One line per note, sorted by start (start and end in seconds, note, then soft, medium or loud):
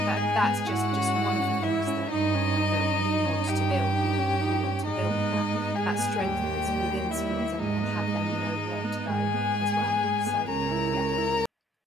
0.00 0.49 G#2 medium
0.00 0.16 B3 medium
0.00 0.18 D#4 medium
0.00 0.18 D#5 loud
0.17 0.44 G#3 medium
0.17 0.69 G#4 medium
0.17 0.70 G#5 medium
0.43 0.67 B3 medium
0.66 1.93 G#2 medium
0.66 0.94 E4 medium
0.66 1.64 F#4 medium
0.66 1.65 F#5 loud
0.92 1.17 C#4 medium
1.16 1.41 E4 medium
1.40 1.63 C#4 medium
1.63 2.09 E4 medium
1.63 1.88 E4 medium
1.63 2.10 E5 medium
1.87 2.10 C#4 medium
2.10 3.31 G2 medium
2.10 3.49 D#4 medium
2.10 2.36 D#4 medium
2.10 3.50 D#5 loud
2.34 2.58 C#4 medium
2.57 2.81 D#4 medium
2.80 3.01 C#4 soft
3.02 3.26 D#4 medium
3.25 3.49 C#4 medium
3.48 4.69 G2 medium
3.48 3.72 D#4 soft
3.48 4.84 G4 medium
3.48 4.85 G5 medium
3.70 3.93 C#4 medium
3.94 4.19 D#4 medium
4.18 4.42 C#4 medium
4.41 4.65 D#4 medium
4.64 4.86 C#4 soft
4.85 6.04 G#2 medium
4.85 5.11 G#3 medium
4.85 5.77 D#4 medium
4.85 5.77 D#5 medium
5.10 5.34 B3 soft
5.33 5.56 G#3 soft
5.55 5.76 B3 soft
5.75 6.00 G#3 medium
5.75 6.21 G#4 medium
5.75 6.22 G#5 medium
5.98 6.20 B3 medium
6.19 7.42 D#2 medium
6.19 6.45 G3 medium
6.19 7.11 G4 medium
6.19 7.12 G5 medium
6.43 6.68 A#3 soft
6.66 6.91 G3 soft
6.89 7.12 A#3 soft
7.11 7.38 G3 medium
7.11 7.61 E4 medium
7.11 7.61 E5 medium
7.36 7.59 A#3 soft
7.58 8.90 G#2 medium
7.58 7.85 G#3 medium
7.58 9.10 D#4 medium
7.58 9.08 D#5 medium
7.83 8.09 B3 soft
8.07 8.33 G#3 soft
8.32 8.57 B3 soft
8.59 8.85 G#3 medium
8.84 9.11 B3 medium
9.07 10.31 G#2 medium
9.07 9.36 G#3 soft
9.07 10.48 G#4 medium
9.07 10.44 G#5 medium
9.34 9.57 B3 medium
9.58 9.82 G#3 soft
9.81 10.05 B3 soft
10.03 10.27 G#3 medium
10.26 10.48 B3 soft
10.47 11.46 C#2 medium
10.47 10.72 C#4 medium
10.47 11.46 A#4 medium
10.47 11.46 A#5 loud
10.71 10.95 E4 soft
10.94 11.19 C#4 soft
11.17 11.40 E4 soft
11.41 11.46 C#4 medium